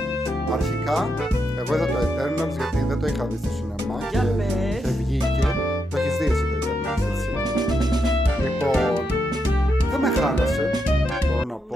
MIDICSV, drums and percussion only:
0, 0, Header, 1, 2, 480
1, 0, Start_track
1, 0, Key_signature, -1, "major"
1, 0, Tempo, 353565
1, 1777, Time_signature, 4, 2, 24, 8
1, 15526, End_track
2, 0, Start_track
2, 0, Title_t, "Drums"
2, 344, Note_on_c, 9, 42, 45
2, 480, Note_off_c, 9, 42, 0
2, 642, Note_on_c, 9, 46, 33
2, 777, Note_off_c, 9, 46, 0
2, 823, Note_on_c, 9, 36, 33
2, 823, Note_on_c, 9, 46, 43
2, 958, Note_off_c, 9, 36, 0
2, 959, Note_off_c, 9, 46, 0
2, 1299, Note_on_c, 9, 42, 47
2, 1304, Note_on_c, 9, 37, 55
2, 1435, Note_off_c, 9, 42, 0
2, 1439, Note_off_c, 9, 37, 0
2, 1592, Note_on_c, 9, 46, 34
2, 1728, Note_off_c, 9, 46, 0
2, 1778, Note_on_c, 9, 46, 43
2, 1781, Note_on_c, 9, 36, 33
2, 1913, Note_off_c, 9, 46, 0
2, 1916, Note_off_c, 9, 36, 0
2, 2259, Note_on_c, 9, 42, 46
2, 2394, Note_off_c, 9, 42, 0
2, 2557, Note_on_c, 9, 46, 31
2, 2693, Note_off_c, 9, 46, 0
2, 2743, Note_on_c, 9, 46, 40
2, 2745, Note_on_c, 9, 36, 30
2, 2879, Note_off_c, 9, 46, 0
2, 2880, Note_off_c, 9, 36, 0
2, 3224, Note_on_c, 9, 42, 46
2, 3229, Note_on_c, 9, 37, 64
2, 3360, Note_off_c, 9, 42, 0
2, 3364, Note_off_c, 9, 37, 0
2, 3519, Note_on_c, 9, 46, 38
2, 3654, Note_off_c, 9, 46, 0
2, 3698, Note_on_c, 9, 46, 39
2, 3704, Note_on_c, 9, 36, 30
2, 3834, Note_off_c, 9, 46, 0
2, 3840, Note_off_c, 9, 36, 0
2, 4183, Note_on_c, 9, 42, 46
2, 4319, Note_off_c, 9, 42, 0
2, 4490, Note_on_c, 9, 46, 31
2, 4626, Note_off_c, 9, 46, 0
2, 4668, Note_on_c, 9, 36, 30
2, 4669, Note_on_c, 9, 46, 40
2, 4803, Note_off_c, 9, 36, 0
2, 4805, Note_off_c, 9, 46, 0
2, 5143, Note_on_c, 9, 42, 54
2, 5147, Note_on_c, 9, 37, 65
2, 5279, Note_off_c, 9, 42, 0
2, 5283, Note_off_c, 9, 37, 0
2, 5441, Note_on_c, 9, 46, 37
2, 5577, Note_off_c, 9, 46, 0
2, 5625, Note_on_c, 9, 36, 30
2, 5625, Note_on_c, 9, 46, 45
2, 5761, Note_off_c, 9, 36, 0
2, 5761, Note_off_c, 9, 46, 0
2, 6104, Note_on_c, 9, 42, 49
2, 6240, Note_off_c, 9, 42, 0
2, 6401, Note_on_c, 9, 46, 33
2, 6537, Note_off_c, 9, 46, 0
2, 6582, Note_on_c, 9, 46, 38
2, 6585, Note_on_c, 9, 36, 32
2, 6717, Note_off_c, 9, 46, 0
2, 6721, Note_off_c, 9, 36, 0
2, 7064, Note_on_c, 9, 42, 48
2, 7068, Note_on_c, 9, 37, 60
2, 7068, Note_on_c, 9, 38, 38
2, 7200, Note_off_c, 9, 42, 0
2, 7204, Note_off_c, 9, 37, 0
2, 7204, Note_off_c, 9, 38, 0
2, 7361, Note_on_c, 9, 51, 73
2, 7366, Note_on_c, 9, 36, 75
2, 7497, Note_off_c, 9, 51, 0
2, 7502, Note_off_c, 9, 36, 0
2, 8025, Note_on_c, 9, 42, 43
2, 8161, Note_off_c, 9, 42, 0
2, 8327, Note_on_c, 9, 46, 30
2, 8463, Note_off_c, 9, 46, 0
2, 8509, Note_on_c, 9, 46, 38
2, 8511, Note_on_c, 9, 36, 28
2, 8645, Note_off_c, 9, 46, 0
2, 8647, Note_off_c, 9, 36, 0
2, 8985, Note_on_c, 9, 42, 55
2, 8989, Note_on_c, 9, 37, 59
2, 9121, Note_off_c, 9, 42, 0
2, 9125, Note_off_c, 9, 37, 0
2, 9283, Note_on_c, 9, 46, 36
2, 9419, Note_off_c, 9, 46, 0
2, 9466, Note_on_c, 9, 46, 41
2, 9469, Note_on_c, 9, 36, 31
2, 9602, Note_off_c, 9, 46, 0
2, 9604, Note_off_c, 9, 36, 0
2, 10112, Note_on_c, 9, 38, 45
2, 10248, Note_off_c, 9, 38, 0
2, 10272, Note_on_c, 9, 38, 60
2, 10408, Note_off_c, 9, 38, 0
2, 10424, Note_on_c, 9, 38, 51
2, 10559, Note_off_c, 9, 38, 0
2, 10593, Note_on_c, 9, 38, 67
2, 10728, Note_off_c, 9, 38, 0
2, 10750, Note_on_c, 9, 38, 80
2, 10886, Note_off_c, 9, 38, 0
2, 10913, Note_on_c, 9, 38, 54
2, 11049, Note_off_c, 9, 38, 0
2, 11205, Note_on_c, 9, 49, 70
2, 11208, Note_on_c, 9, 36, 74
2, 11340, Note_off_c, 9, 49, 0
2, 11344, Note_off_c, 9, 36, 0
2, 11389, Note_on_c, 9, 36, 20
2, 11525, Note_off_c, 9, 36, 0
2, 11682, Note_on_c, 9, 51, 46
2, 11818, Note_off_c, 9, 51, 0
2, 11864, Note_on_c, 9, 44, 53
2, 11864, Note_on_c, 9, 51, 69
2, 11870, Note_on_c, 9, 36, 19
2, 12000, Note_off_c, 9, 44, 0
2, 12000, Note_off_c, 9, 51, 0
2, 12006, Note_off_c, 9, 36, 0
2, 12168, Note_on_c, 9, 51, 42
2, 12304, Note_off_c, 9, 51, 0
2, 12346, Note_on_c, 9, 51, 49
2, 12350, Note_on_c, 9, 36, 18
2, 12482, Note_off_c, 9, 51, 0
2, 12486, Note_off_c, 9, 36, 0
2, 12649, Note_on_c, 9, 38, 47
2, 12784, Note_off_c, 9, 38, 0
2, 12826, Note_on_c, 9, 44, 71
2, 12826, Note_on_c, 9, 51, 73
2, 12831, Note_on_c, 9, 36, 24
2, 12962, Note_off_c, 9, 44, 0
2, 12962, Note_off_c, 9, 51, 0
2, 12967, Note_off_c, 9, 36, 0
2, 13310, Note_on_c, 9, 36, 24
2, 13310, Note_on_c, 9, 51, 64
2, 13445, Note_off_c, 9, 51, 0
2, 13446, Note_off_c, 9, 36, 0
2, 13791, Note_on_c, 9, 36, 22
2, 13791, Note_on_c, 9, 44, 51
2, 13791, Note_on_c, 9, 51, 59
2, 13926, Note_off_c, 9, 44, 0
2, 13926, Note_off_c, 9, 51, 0
2, 13927, Note_off_c, 9, 36, 0
2, 14085, Note_on_c, 9, 51, 64
2, 14089, Note_on_c, 9, 36, 80
2, 14220, Note_off_c, 9, 51, 0
2, 14225, Note_off_c, 9, 36, 0
2, 14570, Note_on_c, 9, 38, 63
2, 14705, Note_off_c, 9, 38, 0
2, 14748, Note_on_c, 9, 44, 61
2, 14748, Note_on_c, 9, 51, 71
2, 14749, Note_on_c, 9, 36, 26
2, 14883, Note_off_c, 9, 44, 0
2, 14883, Note_off_c, 9, 51, 0
2, 14884, Note_off_c, 9, 36, 0
2, 15049, Note_on_c, 9, 51, 45
2, 15185, Note_off_c, 9, 51, 0
2, 15228, Note_on_c, 9, 51, 65
2, 15229, Note_on_c, 9, 36, 23
2, 15363, Note_off_c, 9, 51, 0
2, 15365, Note_off_c, 9, 36, 0
2, 15526, End_track
0, 0, End_of_file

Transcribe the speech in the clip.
Αρχικά, εγώ είδα το Eternals γιατί δεν το είχα δει στο σινεμά και, Για πες. και βγήκε. Το έχεις δει εσύ το Eternals, Το έχω δει έτσι. το Eternals. Λοιπόν, δεν με χάλασε, μπορώ να πω.